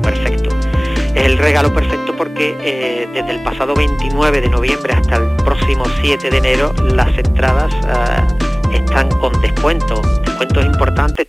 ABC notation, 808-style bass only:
X:1
M:4/4
L:1/16
Q:1/4=129
K:Dm
V:1 name="808-style bass" clef=bass
A,,,6 A,,,4 E,,4 C,,2 | z16 | D,,,6 D,,,2 z2 D,,4 D,,,2 | D,,,3 D,, z2 D,,,4 F,,,4 D,,2 |
F,,,6 F,,,4 C,,4 A,,,2 | F,,,6 F,,,2 z2 F,,4 F,,,2 |]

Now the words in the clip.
perfecto. Es el regalo perfecto porque eh, desde el pasado 29 de noviembre hasta el próximo 7 de enero las entradas están con descuentos, descuentos importantes